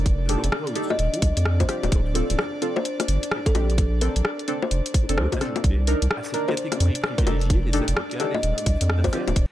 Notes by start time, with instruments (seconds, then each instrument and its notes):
Already playing: sub bass F1, analog synth pad D4 D5
0.06 kick, closed hi-hat
0.29 synth stab D4 D#4 G4 A4, open hi-hat
0.44 sub bass F1, closed hi-hat
0.52 cross-stick
0.67 closed hi-hat
0.76 synth stab D4 D#4 G4 A4, open hi-hat
0.90 kalimba D#5, cross-stick, high bongo
0.99 sub bass D#1, closed hi-hat
1.14 closed hi-hat
1.22 sub bass C2, kick, open hi-hat
1.37 sub bass F2, closed hi-hat
1.45 cross-stick
1.60 kalimba C5, kick, closed hi-hat, high bongo
1.69 synth stab C4 F4 G4, cross-stick, open hi-hat
1.83 sub bass D1, closed hi-hat, high bongo
1.92 sub bass D1, kick, closed hi-hat
2.15 synth stab C4 F4 A4, open hi-hat
2.30 sub bass D1, closed hi-hat
2.39 cross-stick
2.62 synth stab C4 F4 A4, open hi-hat
2.76 kalimba C5, high bongo
2.85 closed hi-hat
3.00 cross-stick, closed hi-hat, high bongo
3.08 sub bass G1, open hi-hat
3.23 closed hi-hat
3.31 cross-stick
3.46 kalimba A4, kick, closed hi-hat
3.55 sub bass A#1, synth stab C4 D4 G4, open hi-hat, high bongo
3.70 closed hi-hat
3.78 kick, closed hi-hat
4.01 synth stab C4 D4 A4, kalimba A#4, open hi-hat
4.16 sub bass A#1, closed hi-hat
4.25 cross-stick
4.39 closed hi-hat
4.48 synth stab C4 D4 A4, open hi-hat
4.63 kalimba C5, cross-stick, high bongo
4.71 sub bass F1, closed hi-hat
4.86 closed hi-hat
4.94 kick, open hi-hat
5.09 sub bass F1, synth stab C4 D4 A4, closed hi-hat
5.18 sub bass D2, kalimba C5, cross-stick
5.32 kick, closed hi-hat, high bongo
5.41 synth stab C4 D4 A4, cross-stick, open hi-hat
5.56 closed hi-hat, high bongo
5.64 sub bass C2, analog synth pad D4 D5, kick, closed hi-hat
5.87 synth stab D4 D#4 A#4, open hi-hat
6.02 sub bass C2, closed hi-hat
6.11 cross-stick
6.34 synth stab D4 D#4 A#4, open hi-hat
6.48 kalimba C5, high bongo
6.57 closed hi-hat
6.72 cross-stick, closed hi-hat, high bongo
6.80 sub bass F2, open hi-hat
6.95 closed hi-hat
7.04 cross-stick
7.18 kalimba A#4, kick, closed hi-hat
7.27 sub bass F1, synth stab D4 D#4 A4, kalimba A#4, open hi-hat, high bongo
7.41 closed hi-hat
7.50 kick, closed hi-hat
7.73 synth stab D4 D#4 G4 A4, open hi-hat
7.88 sub bass F1, closed hi-hat
7.97 cross-stick
8.11 closed hi-hat
8.20 synth stab D4 D#4 G4 A4, open hi-hat
8.34 kalimba D#5, cross-stick, high bongo
8.43 sub bass D#1, closed hi-hat
8.58 closed hi-hat
8.66 sub bass C2, kick, open hi-hat
8.81 sub bass F2, closed hi-hat
8.90 cross-stick
9.04 kalimba C5, kick, closed hi-hat, high bongo
9.13 synth stab C4 F4 G4, cross-stick, open hi-hat
9.28 sub bass D1, closed hi-hat, high bongo
9.36 sub bass D1, kick, closed hi-hat